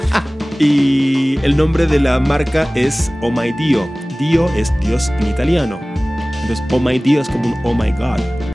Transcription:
Already playing: A3 A4
0.03 D2 D4, kick, open hi-hat, darbuka tek
0.26 snare, darbuka tek
0.40 snare, open hi-hat, darbuka tek
0.51 snare, open hi-hat
0.62 snare, open hi-hat, darbuka tek
0.70 snare, open hi-hat
0.77 F4, snare, open hi-hat, darbuka tek
1.00 snare, darbuka tek
1.14 open hi-hat, darbuka tek
1.36 C2 G3 F4 G4, snare, darbuka tek
1.51 D4, open hi-hat, darbuka tek
1.73 snare, darbuka tek
1.88 F5, open hi-hat, darbuka tek
2.12 darbuka tek
2.25 D4, snare, open hi-hat, darbuka tek
2.46 snare, open hi-hat, darbuka tek
2.62 A1 G5, snare, open hi-hat, darbuka tek
2.83 snare, open hi-hat, darbuka tek
2.99 D2 F3 A3 D4 F4 A4 D5 A5, kick, open hi-hat
3.36 open hi-hat
3.73 F4, snare, open hi-hat
3.95 snare
4.10 A5, open hi-hat
4.32 C2 F3 D4 A4, snare
4.47 F3 D4 C5, open hi-hat
4.69 kick
4.84 F5, open hi-hat
5.06 F3 D4 A4
5.21 A4, snare, open hi-hat
5.44 snare
5.59 G5, open hi-hat
5.81 F3 D4 A4
5.96 D2 D4 C5 A5, kick, open hi-hat
6.18 snare
6.33 open hi-hat
6.70 F4, snare, open hi-hat
6.92 snare
7.07 A5, open hi-hat
7.28 C2 F3 D4 G4, snare
7.44 D4, open hi-hat
7.66 snare
7.80 F5, kick, open hi-hat
8.18 A4, snare, open hi-hat
8.40 F3 D4 A4, snare

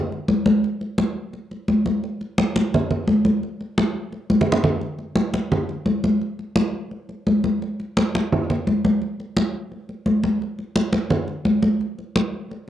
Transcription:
0.12 high conga
0.28 high conga
0.46 high conga
0.64 high conga
0.81 high conga
0.98 high conga
1.33 high conga
1.51 high conga
1.68 high conga
1.86 high conga
2.04 high conga
2.21 high conga
2.38 high conga
2.56 high conga
2.74 high conga, low conga
2.91 high conga, low conga
3.08 high conga
3.25 high conga
3.43 high conga
3.61 high conga
3.78 high conga
4.12 high conga
4.30 high conga
4.41 low conga
4.52 low conga
4.64 low conga
4.81 high conga
4.99 high conga
5.16 high conga
5.34 high conga
5.52 high conga, low conga
5.69 high conga
5.86 high conga
6.04 high conga
6.22 high conga
6.39 high conga
6.56 high conga
6.91 high conga
7.09 high conga
7.27 high conga
7.44 high conga
7.62 high conga
7.80 high conga
7.97 high conga
8.15 high conga
8.32 high conga, low conga
8.50 high conga, low conga
8.67 high conga
8.85 high conga
9.02 high conga
9.20 high conga
9.36 high conga
9.71 high conga
9.89 high conga
10.06 high conga
10.23 high conga
10.42 high conga
10.59 high conga
10.76 high conga
10.93 high conga
11.10 high conga, low conga
11.28 high conga
11.45 high conga
11.63 high conga
11.81 high conga
11.99 high conga
12.16 high conga
12.51 high conga

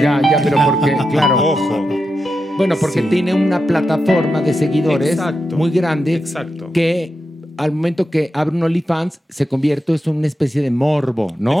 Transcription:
Already playing: D3 A3 D4 A4 E5
0.24 E3 G5
0.56 A3 A5
0.90 E3
1.22 G3 B5
1.56 D4
1.91 G4
2.25 B4
2.60 G4
2.97 A3
3.33 D4
3.70 A3
4.08 E3 G3 B3 E5
4.12 F#4

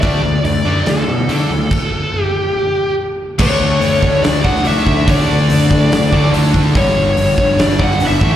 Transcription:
0.00 D2 D3 A3 D4 D5, kick, open hi-hat
0.22 D2 D3 A3
0.44 D2 D3 A3 D5, open hi-hat
0.65 F#2 D3 A3 D4
0.86 D2 D3 A3 A4, snare, open hi-hat
1.08 B2 D3 A3
1.28 D3 A3 D4, open hi-hat
1.50 D2 D3 A3
1.71 kick, crash
2.22 G4
3.39 D2 D3 A3 D4 C#5, kick, crash
3.60 D2
3.81 D2, open hi-hat
4.02 D2, kick
4.23 D2 D5, snare, open hi-hat
4.44 D3 A3 D4 F#5, kick
4.56 snare
4.63 D2 D3 A3 D4 E5, open hi-hat
4.86 D2, kick
5.05 D2 D3 A3 D4, kick, open hi-hat
5.10 D5
5.29 D2
5.50 D2, open hi-hat
5.71 D2, kick
5.92 D2, snare, open hi-hat
6.12 D2 D3 A3 D4, kick
6.32 D2 D3 A3 D4, open hi-hat
6.54 D2, kick
6.74 G1 G2 D3 G3 C#5, kick, open hi-hat
6.96 G1
7.17 G1, open hi-hat
7.38 G1, kick
7.59 G1 D5, snare, open hi-hat
7.79 G2 D3 G3, kick
7.83 F#5
7.91 snare
8.00 G1 G2 D3 G3, open hi-hat
8.07 E5
8.21 A1 A2 E3 A3, kick

